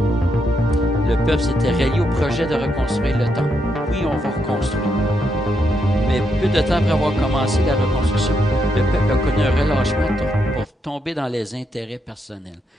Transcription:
0.00 3.97 A#1 medium
0.00 3.96 D4 medium
0.00 3.96 A#4 medium
0.09 0.18 A#1 medium
0.09 10.66 G4 medium
0.21 0.27 F2 loud
0.34 0.39 A#2 loud
0.46 0.51 A#1 medium
0.58 0.67 A#2 medium
0.70 0.76 D2 medium
0.83 0.88 A#1 loud
0.95 1.06 G#2 medium
1.07 1.16 A#1 medium
1.19 1.28 A#2 medium
1.31 1.37 D2 medium
1.44 1.49 A#1 medium
1.56 1.65 A#2 medium
1.68 1.80 F2 medium
1.80 1.85 A#1 loud
1.92 2.04 G#2 medium
2.05 2.13 A#1 medium
2.17 2.22 F2 loud
2.29 2.34 A#2 loud
2.41 2.46 A#1 medium
2.54 2.62 A#2 medium
2.66 2.71 D2 medium
2.78 2.83 A#1 loud
2.90 3.02 G#2 medium
3.02 3.11 A#1 medium
3.15 3.23 A#2 medium
3.27 3.32 A#2 medium
3.39 3.48 D3 medium
3.51 3.60 D2 medium
3.63 3.72 A#1 medium
3.75 3.84 D3 loud
3.88 3.93 A#1 medium
4.00 4.09 G#1 medium
4.00 10.66 G#3 medium
4.00 10.66 D#4 medium
4.00 10.66 C5 medium
4.12 4.17 D#2 loud
4.24 4.29 G#2 loud
4.36 4.41 G#1 medium
4.48 4.57 G#2 medium
4.61 4.66 C2 medium
4.73 4.78 G#1 loud
4.85 4.97 G2 medium
4.97 5.06 G#1 medium
5.09 5.18 G#2 medium
5.22 5.27 C2 loud
5.34 5.39 G#1 medium
5.46 5.55 G#2 medium
5.58 5.70 D#2 medium
5.70 5.76 G#1 loud
5.83 5.94 G2 medium
5.95 6.04 G#1 medium
6.07 6.12 D#2 loud
6.19 6.25 G#2 loud
6.32 6.37 G#1 medium
6.44 6.52 G#2 medium
6.56 6.61 C2 medium
6.68 6.73 G#1 loud
6.80 6.92 G2 medium
6.93 7.01 G#1 medium
7.05 7.13 G#2 medium
7.17 7.22 C2 loud
7.29 7.34 G#1 medium
7.41 7.50 G#2 medium
7.53 7.65 D#2 medium
7.65 7.71 G#1 loud
7.78 7.89 G2 medium
7.90 7.99 G#1 medium
8.02 8.07 D#2 loud
8.14 8.20 G#2 loud
8.27 8.32 G#1 medium
8.39 8.48 G#2 medium
8.51 8.56 C2 medium
8.63 8.68 G#1 loud
8.75 8.87 G2 medium
8.88 8.96 G#1 medium
9.00 9.09 G#2 medium
9.12 9.17 C2 loud
9.24 9.29 G#1 medium
9.36 9.45 G#2 medium
9.48 9.60 D#2 medium
9.61 9.66 G#1 loud
9.73 9.84 G2 medium
9.85 9.94 G#1 medium
9.97 10.02 D#2 medium
10.09 10.15 G#2 loud
10.22 10.27 G#1 medium
10.34 10.43 G#2 medium
10.46 10.51 C2 medium
10.58 10.63 G#1 loud

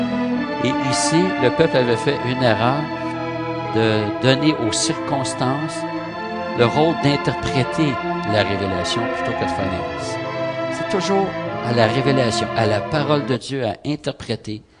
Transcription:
0.00 0.32 E1 medium
0.00 0.12 G#3 loud
0.00 0.32 B3 medium
0.00 0.12 E5 medium
0.00 0.32 E5 medium
0.12 0.35 B3 medium
0.12 0.34 B4 medium
0.35 1.75 F1 medium
0.35 1.75 D4 medium
0.35 1.76 D4 loud
0.35 0.57 A4 medium
0.35 3.14 A5 medium
0.59 0.81 D5 medium
0.81 1.04 F5 medium
1.04 1.27 A5 medium
1.26 1.50 F5 soft
1.50 1.74 D5 medium
1.73 4.37 E1 medium
1.73 3.15 B3 medium
1.73 6.08 E4 medium
1.73 1.96 A4 medium
1.97 2.22 B4 soft
2.21 2.45 E5 soft
2.46 2.70 A5 soft
2.69 2.94 E5 soft
2.93 3.15 B4 soft
3.17 3.62 B4 medium
3.17 4.41 G#5 soft
3.65 4.14 G#4 medium
4.14 4.61 B4 soft
4.62 6.08 A1 soft
4.62 5.58 C3 medium
4.62 4.84 A4 soft
4.62 8.68 A5 soft
4.86 5.11 C5 soft
5.10 5.36 E5 soft
5.36 5.62 A5 soft
5.62 6.12 E3 medium
5.62 5.88 E5 soft
5.87 6.12 C5 soft
6.12 7.41 F2 medium
6.12 7.01 A3 medium
6.12 10.01 F4 medium
6.12 6.34 A4 soft
6.35 6.58 C5 soft
6.57 6.79 F5 soft
6.81 7.01 A5 soft
7.01 7.43 G3 medium
7.01 7.22 F5 soft
7.22 7.43 C5 soft
7.43 8.69 D2 soft
7.43 8.27 F3 medium
7.43 7.63 A4 medium
7.64 7.85 D5 soft
7.86 8.07 F5 soft
8.08 8.29 A5 soft
8.28 8.51 A3 medium
8.28 8.50 F5 soft
8.50 8.72 B3 medium
8.50 8.72 D5 soft
8.71 10.01 E2 medium
8.71 9.56 C4 medium
8.71 8.91 G#4 soft
8.71 11.43 E5 medium
8.93 9.14 B4 medium
9.14 9.36 E5 medium
9.36 9.57 G#5 soft
9.58 10.01 D3 medium
9.58 9.79 E5 soft
9.79 10.01 B4 soft
10.01 11.45 A1 medium
10.01 10.97 C3 medium
10.01 11.47 E4 medium
10.01 10.22 A4 medium
10.24 10.47 C5 medium
10.48 10.72 E5 medium
10.73 10.97 A5 soft
10.97 11.47 E3 medium
10.97 11.23 E5 soft
11.24 11.48 C5 soft
11.48 12.96 E1 medium
11.48 12.46 A3 medium
11.48 12.96 F4 medium
11.48 11.71 G#4 soft
11.48 12.93 D5 medium
11.72 11.96 B4 soft
11.97 12.21 D5 soft
12.23 12.46 E5 soft
12.45 12.96 G#3 medium
12.45 12.71 D5 soft
12.72 12.97 B4 soft
12.95 13.36 A1 soft
12.95 13.36 A3 medium
12.95 13.36 E4 soft
12.95 13.20 A4 soft
12.95 13.36 C5 soft
13.23 13.36 C5 soft

